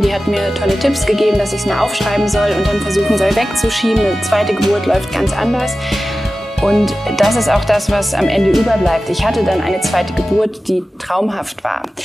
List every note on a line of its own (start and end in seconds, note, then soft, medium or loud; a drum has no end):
0.00 1.03 E2 loud
0.00 2.30 B2 medium
0.00 2.29 E3 medium
0.00 0.20 E3 medium
0.00 2.30 G#3 medium
0.00 0.20 G#3 medium
0.00 0.20 B3 loud
0.00 2.30 E4 medium
0.00 2.35 G#4 loud
0.00 kick loud
0.00 ride medium
0.04 0.20 E4 medium
0.04 0.19 G#4 loud
0.20 0.53 B3 soft
0.20 0.52 E4 medium
0.20 0.51 G#4 medium
0.36 0.70 B4 loud
0.36 ride medium
0.52 0.69 B3 soft
0.52 0.69 E4 medium
0.52 0.69 G#4 medium
0.68 1.02 E3 medium
0.68 1.01 G#3 medium
0.68 1.02 B3 medium
0.68 1.02 E4 medium
0.68 1.03 G#4 medium
0.68 1.01 E5 loud
0.68 kick medium
0.68 snare loud
0.68 ride medium
1.01 1.18 G#3 medium
1.01 1.19 B3 medium
1.01 1.19 E4 medium
1.01 1.17 G#4 medium
1.01 1.32 D#5 loud
1.01 kick medium
1.01 ride medium
1.18 1.52 B3 soft
1.18 1.50 E4 medium
1.18 1.49 G#4 medium
1.35 1.84 B1 loud
1.35 kick loud
1.35 ride medium
1.50 1.66 B3 medium
1.50 1.67 E4 medium
1.50 1.67 G#4 medium
1.67 1.83 G#3 medium
1.67 1.84 B3 medium
1.67 1.82 E4 medium
1.67 1.81 G#4 medium
1.67 2.02 E5 loud
1.67 ride medium
1.82 1.99 B3 soft
1.82 1.99 E4 soft
1.82 1.99 G#4 medium
2.00 2.25 B1 loud
2.00 2.33 E3 medium
2.00 2.31 G#3 loud
2.00 2.31 B3 loud
2.00 2.33 E4 loud
2.00 2.33 G#4 loud
2.00 2.34 G#5 loud
2.00 snare loud
2.00 ride medium
2.31 3.32 D#2 loud
2.31 5.24 D#3 medium
2.31 2.48 F#3 medium
2.31 5.24 F#3 medium
2.31 2.49 B3 medium
2.31 5.24 B3 medium
2.31 2.48 D#4 medium
2.31 5.24 F#4 medium
2.31 2.47 B4 medium
2.31 4.63 D#5 loud
2.31 2.64 F#5 medium
2.31 kick medium
2.31 ride medium
2.48 2.63 B3 soft
2.48 2.64 D#4 medium
2.48 2.64 B4 medium
2.48 snare soft
2.64 2.81 D#3 medium
2.64 2.81 F#3 medium
2.64 2.81 B3 medium
2.64 2.80 D#4 medium
2.64 2.79 B4 medium
2.64 kick loud
2.64 ride medium
2.80 3.15 B3 soft
2.80 3.14 D#4 soft
2.80 3.12 B4 medium
2.99 3.32 D#5 medium
2.99 ride medium
3.13 3.30 B3 soft
3.13 3.30 D#4 medium
3.13 3.30 B4 medium
3.30 3.63 D#3 medium
3.30 3.61 F#3 medium
3.30 3.62 B3 medium
3.30 3.63 D#4 loud
3.30 3.64 B4 medium
3.30 3.97 G#5 loud
3.30 kick medium
3.30 snare loud
3.30 ride medium
3.63 3.80 F#3 medium
3.63 3.80 B3 medium
3.63 3.79 D#4 medium
3.63 3.77 B4 medium
3.63 kick loud
3.63 ride medium
3.79 4.13 B3 soft
3.79 4.12 D#4 medium
3.79 4.10 B4 medium
3.96 4.46 F#2 medium
3.96 4.91 F#5 medium
3.96 kick loud
3.96 ride medium
4.12 4.28 B3 soft
4.12 4.29 D#4 medium
4.12 4.29 B4 medium
4.28 4.45 F#3 medium
4.28 4.46 B3 medium
4.28 4.45 D#4 medium
4.28 4.44 B4 medium
4.28 ride medium
4.45 4.61 B3 soft
4.45 4.61 D#4 soft
4.45 4.61 B4 medium
4.61 4.87 F#2 loud
4.61 4.94 D#3 medium
4.61 4.92 F#3 medium
4.61 4.93 B3 medium
4.61 4.94 D#4 medium
4.61 4.95 B4 loud
4.61 4.96 C#5 loud
4.61 snare loud
4.61 ride medium
4.94 5.09 B1 medium
4.94 5.10 F#3 medium
4.94 5.11 B3 medium
4.94 5.10 D#4 medium
4.94 5.28 B4 loud
4.94 5.09 B4 medium
4.94 kick medium
4.94 ride medium
5.10 5.26 C#2 medium
5.10 5.27 B3 soft
5.10 5.27 D#4 medium
5.10 5.27 B4 medium
5.10 snare soft
5.27 6.26 C#2 loud
5.27 5.43 C#3 medium
5.27 10.46 C#3 medium
5.27 10.46 E3 medium
5.27 7.86 G#3 medium
5.27 5.43 G#3 loud
5.27 5.44 C#4 medium
5.27 10.46 E4 medium
5.27 5.43 E4 medium
5.27 5.42 G#4 loud
5.27 7.88 C#5 loud
5.27 kick loud
5.27 ride medium
5.43 5.77 C#4 soft
5.43 5.76 E4 soft
5.43 5.75 G#4 medium
5.60 6.55 E5 medium
5.60 ride medium
5.76 5.92 C#4 soft
5.76 5.93 E4 medium
5.76 5.92 G#4 medium
5.92 6.25 C#3 medium
5.92 6.24 G#3 medium
5.92 6.24 C#4 medium
5.92 6.25 E4 medium
5.92 6.26 G#4 loud
5.92 kick medium
5.92 snare loud
5.92 ride medium
6.25 6.41 G#3 medium
6.25 6.42 C#4 medium
6.25 6.41 E4 medium
6.25 6.40 G#4 medium
6.25 kick medium
6.25 ride medium
6.41 6.75 C#4 soft
6.41 6.74 E4 soft
6.41 6.72 G#4 medium
6.58 7.07 G#1 medium
6.58 7.04 G#5 loud
6.58 kick loud
6.58 ride medium
6.74 6.90 C#4 medium
6.74 6.91 E4 medium
6.74 6.90 G#4 medium
6.90 7.07 G#3 medium
6.90 7.07 C#4 medium
6.90 7.06 E4 medium
6.90 7.05 G#4 medium
6.90 ride medium
7.07 7.23 C#4 soft
7.07 7.23 E4 soft
7.07 7.23 G#4 medium
7.07 7.22 F#5 medium
7.23 7.73 G#1 loud
7.23 7.56 C#3 medium
7.23 7.54 G#3 loud
7.23 7.55 C#4 loud
7.23 7.56 E4 medium
7.23 7.56 G#4 loud
7.23 7.69 E5 medium
7.23 snare loud
7.23 ride medium
7.55 7.88 G#3 medium
7.55 7.88 C#4 medium
7.55 7.88 E4 medium
7.55 7.90 G#4 medium
7.55 kick medium
7.55 ride medium
7.72 snare soft
7.88 8.88 C#2 loud
7.88 8.05 C#3 medium
7.88 8.05 A3 medium
7.88 10.46 A3 medium
7.88 8.05 C#4 loud
7.88 8.04 E4 medium
7.88 10.46 A4 loud
7.88 8.03 A4 loud
7.88 kick loud
7.88 ride medium
8.04 8.38 C#4 soft
8.04 8.37 E4 medium
8.04 8.36 A4 medium
8.21 9.16 E5 medium
8.21 ride medium
8.37 8.53 C#4 medium
8.37 8.54 E4 medium
8.37 8.54 A4 medium
8.54 8.87 C#3 medium
8.54 8.85 A3 medium
8.54 8.86 C#4 medium
8.54 8.87 E4 medium
8.54 8.87 A4 medium
8.54 kick medium
8.54 snare loud
8.54 ride medium
8.86 9.03 A3 medium
8.86 9.03 C#4 medium
8.86 9.03 E4 medium
8.86 9.01 A4 medium
8.86 kick loud
8.86 ride medium
9.03 9.37 C#4 soft
9.03 9.36 E4 medium
9.03 9.34 A4 medium
9.19 9.69 E2 medium
9.19 9.68 G#5 loud
9.19 kick loud
9.19 ride medium
9.35 9.52 C#4 medium
9.35 9.53 E4 soft
9.35 9.52 A4 medium
9.51 9.69 A3 medium
9.51 9.69 C#4 medium
9.51 9.69 E4 medium
9.51 9.67 A4 medium
9.51 ride medium
9.68 9.85 C#4 soft
9.68 9.85 E4 soft
9.68 9.85 A4 medium
9.68 9.83 F#5 loud
9.84 10.34 E2 loud
9.84 10.17 C#3 medium
9.84 10.17 A3 medium
9.84 10.18 C#4 medium
9.84 10.18 E4 loud
9.84 10.18 A4 loud
9.84 10.19 E5 medium
9.84 snare loud
9.84 ride medium
10.17 10.46 A3 medium
10.17 10.46 C#4 medium
10.17 10.46 E4 medium
10.17 10.46 A4 medium
10.17 10.30 D#5 medium
10.17 kick medium
10.17 ride medium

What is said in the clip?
Die hat mir tolle Tipps gegeben, dass ich es mal aufschreiben soll und dann versuchen soll wegzuschieben. Eine zweite Geburt läuft ganz anders. Und das ist auch das, was am Ende überbleibt. Ich hatte dann eine zweite Geburt, die traumhaft war.